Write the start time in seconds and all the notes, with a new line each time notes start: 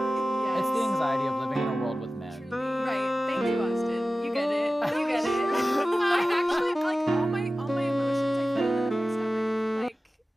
Already playing: A3 C4 G4 B4
1.55 D3 A3 C4 F#4
2.52 C4
3.37 G3
3.41 A#3 F4
3.47 A4
4.35 D4
4.94 D#4
5.24 A#3 F4 G4 A4
5.85 F4
6.75 D#4
7.07 B2 A3 D#4 F4
7.69 C#4
8.55 A3 D#4 F4
8.61 B3
8.91 A3
9.83 B3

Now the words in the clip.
Yes. It's the anxiety of living in a world with men. Truly. Right. Thank you, Austin. You get it. You get it. I actually like all my all my emotions. I feel them in my stomach, like